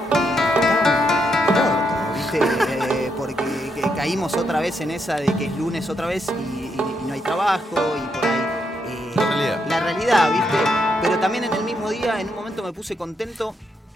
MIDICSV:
0, 0, Header, 1, 4, 480
1, 0, Start_track
1, 0, Tempo, 933126
1, 1738, Time_signature, 4, 2, 24, 8
1, 2225, Tempo, 970874
1, 4145, Tempo, 946372
1, 6423, End_track
2, 0, Start_track
2, 0, Title_t, "Koto"
2, 0, Program_c, 0, 107
2, 75, Note_on_c, 0, 65, 92
2, 191, Note_on_c, 0, 64, 92
2, 222, Note_off_c, 0, 65, 0
2, 317, Note_off_c, 0, 64, 0
2, 319, Note_on_c, 0, 64, 85
2, 436, Note_on_c, 0, 62, 87
2, 561, Note_on_c, 0, 65, 92
2, 592, Note_off_c, 0, 64, 0
2, 684, Note_on_c, 0, 64, 80
2, 715, Note_off_c, 0, 65, 0
2, 796, Note_off_c, 0, 62, 0
2, 798, Note_on_c, 0, 62, 66
2, 1848, Note_off_c, 0, 64, 0
2, 3172, Note_off_c, 0, 62, 0
2, 3923, Note_on_c, 0, 65, 59
2, 4109, Note_off_c, 0, 65, 0
2, 4111, Note_on_c, 0, 65, 47
2, 4156, Note_on_c, 0, 64, 71
2, 4186, Note_off_c, 0, 65, 0
2, 4645, Note_off_c, 0, 64, 0
2, 4647, Note_on_c, 0, 64, 62
2, 4901, Note_on_c, 0, 65, 72
2, 4932, Note_off_c, 0, 64, 0
2, 5141, Note_on_c, 0, 69, 79
2, 5261, Note_on_c, 0, 53, 34
2, 5279, Note_on_c, 0, 57, 33
2, 5284, Note_off_c, 0, 65, 0
2, 5284, Note_off_c, 0, 69, 0
2, 5284, Note_on_c, 0, 65, 79
2, 5302, Note_on_c, 0, 58, 44
2, 5316, Note_on_c, 0, 62, 41
2, 5323, Note_on_c, 0, 64, 45
2, 5344, Note_off_c, 0, 65, 0
2, 5344, Note_on_c, 0, 65, 49
2, 5354, Note_off_c, 0, 53, 0
2, 5386, Note_on_c, 0, 69, 73
2, 5417, Note_off_c, 0, 58, 0
2, 6423, Note_off_c, 0, 57, 0
2, 6423, Note_off_c, 0, 62, 0
2, 6423, Note_off_c, 0, 64, 0
2, 6423, Note_off_c, 0, 65, 0
2, 6423, Note_off_c, 0, 69, 0
2, 6423, End_track
3, 0, Start_track
3, 0, Title_t, "Shamisen"
3, 0, Program_c, 1, 106
3, 0, Note_on_c, 1, 57, 80
3, 59, Note_on_c, 1, 62, 73
3, 62, Note_off_c, 1, 57, 0
3, 288, Note_on_c, 1, 58, 73
3, 300, Note_off_c, 1, 62, 0
3, 760, Note_off_c, 1, 58, 0
3, 762, Note_on_c, 1, 57, 77
3, 1238, Note_off_c, 1, 57, 0
3, 1241, Note_on_c, 1, 58, 68
3, 1488, Note_off_c, 1, 58, 0
3, 1494, Note_on_c, 1, 57, 62
3, 1737, Note_off_c, 1, 57, 0
3, 1743, Note_on_c, 1, 57, 65
3, 1972, Note_on_c, 1, 62, 60
3, 1985, Note_off_c, 1, 57, 0
3, 2222, Note_off_c, 1, 62, 0
3, 2230, Note_on_c, 1, 58, 59
3, 2693, Note_off_c, 1, 58, 0
3, 2695, Note_on_c, 1, 57, 68
3, 3181, Note_off_c, 1, 57, 0
3, 3193, Note_on_c, 1, 58, 58
3, 3435, Note_off_c, 1, 58, 0
3, 3444, Note_on_c, 1, 57, 59
3, 3680, Note_off_c, 1, 57, 0
3, 3685, Note_on_c, 1, 57, 66
3, 3918, Note_off_c, 1, 57, 0
3, 3928, Note_on_c, 1, 62, 56
3, 4154, Note_off_c, 1, 62, 0
3, 4154, Note_on_c, 1, 58, 67
3, 4632, Note_off_c, 1, 58, 0
3, 4637, Note_on_c, 1, 57, 65
3, 5114, Note_off_c, 1, 57, 0
3, 5116, Note_on_c, 1, 58, 59
3, 5351, Note_off_c, 1, 58, 0
3, 5353, Note_on_c, 1, 57, 60
3, 5587, Note_off_c, 1, 57, 0
3, 5593, Note_on_c, 1, 57, 71
3, 5825, Note_on_c, 1, 62, 61
3, 5833, Note_off_c, 1, 57, 0
3, 6068, Note_off_c, 1, 62, 0
3, 6082, Note_on_c, 1, 58, 60
3, 6423, Note_off_c, 1, 58, 0
3, 6423, End_track
4, 0, Start_track
4, 0, Title_t, "Taiko and cinematic ensemble drums"
4, 70, Note_on_c, 9, 48, 44
4, 122, Note_off_c, 9, 48, 0
4, 316, Note_on_c, 9, 37, 37
4, 367, Note_off_c, 9, 37, 0
4, 774, Note_on_c, 9, 48, 53
4, 825, Note_off_c, 9, 48, 0
4, 1741, Note_on_c, 9, 37, 54
4, 1792, Note_off_c, 9, 37, 0
4, 1985, Note_on_c, 9, 48, 43
4, 2037, Note_off_c, 9, 48, 0
4, 2695, Note_on_c, 9, 48, 56
4, 2745, Note_off_c, 9, 48, 0
4, 2940, Note_on_c, 9, 48, 36
4, 2989, Note_off_c, 9, 48, 0
4, 3674, Note_on_c, 9, 37, 52
4, 3724, Note_off_c, 9, 37, 0
4, 4626, Note_on_c, 9, 48, 53
4, 4676, Note_off_c, 9, 48, 0
4, 5585, Note_on_c, 9, 37, 61
4, 5636, Note_off_c, 9, 37, 0
4, 5827, Note_on_c, 9, 48, 36
4, 5878, Note_off_c, 9, 48, 0
4, 6423, End_track
0, 0, End_of_file